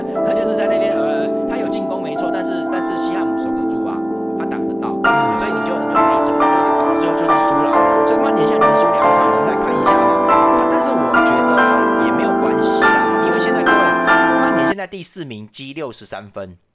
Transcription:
Already playing: A1 E2 G3 A3 D5
0.15 E4 E5
0.43 A3
0.67 D2 E5
0.94 A2
1.19 G3
1.43 C4
1.68 E4
1.92 C4
2.16 E4 F5
2.41 C4
2.66 E4 G5 C6
2.72 E6 A6
2.91 C4
3.16 E4
3.40 C4
3.63 A2
3.87 G3
4.11 A2
4.35 G3
4.59 A2
4.83 G3
5.04 D2 F5 A#5 D6 F6
5.29 A2
5.52 A3
5.75 D4
5.95 E4 E5 A5 C6 E6
6.19 D4
6.40 E4 D5 G5 A#5 D6
6.63 D4
6.86 E4
7.08 D4
7.29 E4 D5 G5 A#5 D6
7.53 D4
7.73 A2 C5 F5 A5 C6
7.96 A3
8.18 A2
8.40 A3
8.61 A2 D5 G5 A#5 D6
8.83 A3
9.02 D2 C5 F5 A5 C6
9.25 A2
9.46 G3
9.68 B3
9.86 E4 D5 G5 B5 D6
10.09 B3
10.29 E4 E5 A5 C6 E6
10.53 B3
10.73 E4
10.95 B3
11.14 E4 F5 B5 D6 F6
11.38 B3
11.57 A2 G5 C6 E6 G6
11.79 G3
12.01 A2
12.20 G3
12.42 A2
12.63 G3
12.82 D2 A5 D6 F6 A6
13.04 A2
13.26 F3
13.46 C4
13.66 E4 G5 C6 E6 G6
13.89 C4
14.07 E4 A5 D6 F6 A6
14.30 C4
14.51 E4

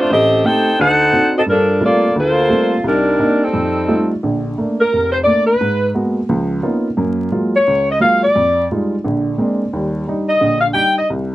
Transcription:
0.00 A3 D4 F4 C5
0.10 A1 C4 G4 A4 D#5
0.44 A3 C4 D#4 G4 A4 C5 G5
0.79 D2 D#4 A4 C5 F#5
1.13 C4 D4 D#4 F#4
1.37 C4 F#4 A4 D#5
1.46 G2 F3 D4 A#4
1.50 A4
1.81 G3 A3 A#3 C4 F4 A4 D5
2.15 D2 A#3 F4 A4 C5
2.49 G3 A3 A#3 C4 F4
2.84 C2 G3 D#4 A#4
2.88 D4
3.19 A#3 C4 D4 D#4
3.45 G3 C4 D#4 A4
3.53 F2
3.88 G3 A3 D#4 F4
4.23 A#1 D3
4.58 A3 A#3 D4
4.81 A#4
4.93 F1
5.12 C5
5.24 A3 A#3 D4 D5
5.46 B4
5.61 G#2
5.95 G#3 A#3 B3 F#4
6.29 C#2 F3
6.63 A#3 B3 C#4 D#4 F4
6.97 F#2 A#3
7.32 F#3 G#3 A#3 F4
7.56 C#5
7.67 C#2
7.91 D#5
8.00 F#3 G#3 A#3 F4 F5
8.23 D5
8.36 F2
8.71 G3 G#3 D#4 F4
9.04 A#1 D3
9.38 G#3 A#3 C4 D4
9.73 D#2 G3
10.08 G3 D4 D#4
10.29 D#5
10.41 A#1 D3
10.61 F5
10.74 G3 D4 D#4 G5
10.98 D#5
11.10 C2

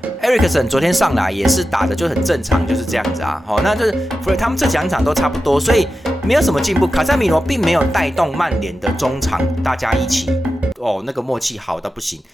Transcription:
0.03 cowbell, low conga
0.21 high conga
0.39 bombo rim, bombo low, djembe slap, high conga, djembe tone, djembe bass
0.57 bombo rim, cowbell
0.74 low conga
0.92 cowbell, djembe slap, high conga
1.10 djembe slap, djembe tone
1.28 djembe slap
1.45 bombo rim, bombo low, cowbell, djembe slap, high conga, djembe tone, low conga, djembe bass
1.63 high conga
1.81 cowbell, djembe tone
1.98 djembe slap, high conga
2.16 cowbell, djembe tone, low conga
2.33 bombo rim, high conga
2.51 bombo rim, bombo low, djembe slap, djembe tone, high conga, djembe bass
2.69 cowbell, djembe tone
2.88 low conga
3.05 cowbell, djembe slap, high conga
3.22 djembe slap, djembe tone
3.40 djembe slap
3.57 bombo rim, bombo low, cowbell, djembe slap, high conga, djembe bass, low conga
3.76 djembe slap
3.93 cowbell, djembe tone
4.11 bombo rim, djembe slap, djembe tone, high conga
4.28 bombo low, cowbell, djembe slap, low conga
4.46 djembe slap, djembe tone
4.63 bombo rim, djembe slap, high conga, djembe bass
4.81 cowbell, djembe slap
4.99 bombo rim, bombo low, djembe tone, low conga
5.17 bombo rim, cowbell, djembe slap, high conga, djembe tone
5.35 djembe slap, high conga
5.52 djembe tone
5.70 bombo rim, bombo low, cowbell, djembe slap, high conga, low conga, djembe bass
6.05 cowbell, djembe slap
6.23 bombo rim, djembe slap, high conga, djembe tone
6.41 bombo low, cowbell, djembe tone, low conga
6.58 djembe slap
6.76 bombo rim, djembe slap, high conga, djembe tone, djembe bass
6.93 cowbell, djembe tone
7.11 bombo rim, bombo low, djembe slap, low conga
7.28 bombo rim, cowbell, djembe slap, djembe tone, high conga
7.46 djembe tone, high conga
7.63 djembe slap
7.81 bombo rim, bombo low, cowbell, djembe slap, djembe tone, high conga, low conga, djembe bass
7.98 djembe tone
8.16 cowbell
8.34 bombo rim, djembe slap, high conga, djembe tone
8.51 bombo low, cowbell, low conga
8.70 djembe slap
8.87 bombo rim, djembe slap, high conga, djembe bass
9.04 cowbell, djembe slap
9.22 bombo rim, bombo low, djembe tone, low conga
9.39 bombo rim, cowbell, djembe slap, djembe tone, high conga, djembe bass
9.57 high conga, djembe tone
9.92 bombo rim, bombo low, cowbell, djembe slap, high conga, low conga, djembe bass
10.10 djembe tone
10.27 bombo rim, cowbell, djembe bass
10.45 bombo rim, djembe slap, djembe tone, high conga
10.63 bombo rim, bombo low, cowbell, high conga, low conga

